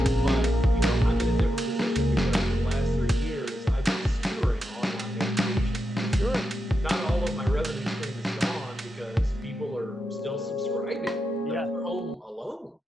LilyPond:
<<
  \new Staff \with { instrumentName = "Ambient pad" } { \time 4/4 \key bes \dorian \tempo 4 = 79 <bes aes' bes'>1 | <bes, aes g' c''>1~ | <bes, aes g' c''>1 | <bes aes' des''>1 | }
  \new Staff \with { instrumentName = "Tine electric piano" } { \time 4/4 \key bes \dorian <c' des' aes'>8 r2. r8 | r1 | r1 | r1 | }
  \new Staff \with { instrumentName = "Detuned saw bass" } { \clef bass \time 4/4 \key bes \dorian bes,,8. bes,,8. bes,,16 r8. des,16 f,,4~ f,,16 | r1 | r1 | r1 | }
  \new DrumStaff \with { instrumentName = "Drums" } \drummode { \time 4/4 <bd cymr>16 sn16 cymr16 bd16 <cymr sn>16 bd16 cymr16 bd16 cymr16 sn16 cymr16 sn16 <cymr sn>8 cymr8 | <bd cymr>8 cymr16 bd16 <cymr sn>16 bd16 <cymr sn>16 bd16 cymr16 sn16 cymr16 sn16 <cymr sn>16 bd16 cymr16 sn16 | <bd cymr>16 sn16 cymr16 bd16 <cymr sn>16 bd16 cymr16 bd16 cymr16 sn16 cymr16 sn16 <cymr sn>8 cymr8 | bd4 r4 r8 ss8 r4 | }
>>